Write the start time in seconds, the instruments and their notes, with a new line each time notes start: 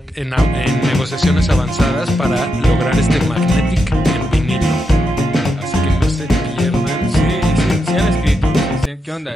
0.37 fingered electric bass A#1, clean electric guitar D#3 G#3 C#4 F4, kick, closed hi-hat, claves, shekere
0.53 clean electric guitar C#4 F4, shekere
0.66 fingered electric bass A#2, clean electric guitar C#3 G#3 C#4 F4, closed hi-hat, shekere
0.82 snare, closed hi-hat, claves, shekere
0.93 clean electric guitar C#3, closed hi-hat, high conga, shekere
1.11 clean electric guitar C#4 F4, closed hi-hat, shekere
1.23 fingered electric bass F2, clean electric guitar F3 G#3 C#4, muted clean electric guitar stroke, closed hi-hat, high conga, shekere
1.38 kick, closed hi-hat, claves, shekere
1.51 clean electric guitar D#3, kick, closed hi-hat, high conga, shekere
1.67 clean electric guitar C#4 F4, closed hi-hat, shekere
1.79 fingered electric bass A#2, clean electric guitar G#3 C#4 F4, muted clean electric guitar stroke, kick, snare, closed hi-hat, high conga, claves, shekere
1.98 shekere
2.07 clean electric guitar F3, closed hi-hat, shekere
2.23 fingered electric bass A#2, clean electric guitar C#3 C#4 F4, closed hi-hat, high conga, shekere
2.36 clean electric guitar G#3 C#4 F4, muted fingered electric bass stroke, closed hi-hat, claves, shekere
2.53 fingered electric bass A#2, shekere
2.64 fingered electric bass A#1, clean electric guitar D#3 A3 C4 F4, kick, closed hi-hat, claves, shekere
2.81 clean electric guitar A3 C4 F4, closed hi-hat, shekere
2.92 fingered electric bass A1, clean electric guitar D#3 F3 A3 C4 F4, closed hi-hat, shekere
3.08 snare, claves, shekere
3.21 clean electric guitar D#3, closed hi-hat, high conga, shekere
3.36 clean electric guitar F3 A3 C4 F4, closed hi-hat, shekere
3.48 fingered electric bass A#1, clean electric guitar D#3 A3 C4, muted clean electric guitar stroke, closed hi-hat, high conga, shekere
3.65 claves, shekere
3.76 kick, closed hi-hat, high conga, shekere
3.92 clean electric guitar D#3 C4 F4, kick, shekere
3.96 clean electric guitar A3
4.05 clean electric guitar D#3 A3 F4, snare, closed hi-hat, high conga, claves, shekere
4.21 clean electric guitar C3, shekere
4.33 clean electric guitar D#3, kick, closed hi-hat, shekere
4.49 clean electric guitar A3 C4 F4, muted fingered electric bass stroke, closed hi-hat, high conga, shekere
4.61 fingered electric bass D#2, clean electric guitar D#3 A3 C4 F4, open hi-hat, claves, shekere
4.78 shekere
4.89 fingered electric bass A#1, clean electric guitar D#3 G#3 C#4 F4, kick, closed hi-hat, claves, shekere
5.06 clean electric guitar C#4 F4, shekere
5.17 fingered electric bass A#2, clean electric guitar C#3 G#3 C#4 F4, closed hi-hat, shekere
5.33 snare, closed hi-hat, claves, shekere
5.45 clean electric guitar C#3, closed hi-hat, high conga, shekere
5.61 clean electric guitar C#4 F4, closed hi-hat, shekere
5.74 fingered electric bass F2, clean electric guitar F3 G#3 C#4 F4, closed hi-hat, high conga, shekere
5.90 kick, closed hi-hat, claves, shekere
6.02 clean electric guitar D#3, kick, closed hi-hat, shekere
6.18 clean electric guitar C#4, closed hi-hat, shekere
6.30 fingered electric bass A#2, clean electric guitar C#3 G#3 C#4 F4, kick, snare, closed hi-hat, high conga, claves, shekere
6.47 shekere
6.58 clean electric guitar F3, closed hi-hat, shekere
6.74 fingered electric bass A#2, clean electric guitar C#3 C#4 F4, closed hi-hat, high conga, shekere
6.86 clean electric guitar G#3 C#4 F4, muted fingered electric bass stroke, closed hi-hat, claves, shekere
7.02 fingered electric bass A#2, high conga, shekere
7.14 fingered electric bass A#1, clean electric guitar D#3 A3 C4 F4, kick, closed hi-hat, claves, shekere
7.30 clean electric guitar A3 C4 F4, closed hi-hat, shekere
7.42 fingered electric bass A1, clean electric guitar D#3 F3 A3 C4 F4, closed hi-hat, shekere
7.58 snare, high conga, claves, shekere
7.70 clean electric guitar D#3, closed hi-hat, high conga, shekere
7.86 clean electric guitar F3 A3 C4 F4, closed hi-hat, shekere
7.98 fingered electric bass A#1, clean electric guitar D#3 A3 C4 F4, closed hi-hat, high conga, shekere
8.15 claves, shekere
8.26 kick, closed hi-hat, high conga, shekere
8.43 clean electric guitar D#3 A3 F4, kick, shekere
8.55 clean electric guitar D#3 A3 C4 F4, snare, closed hi-hat, high conga, claves, shekere
8.71 clean electric guitar C3, shekere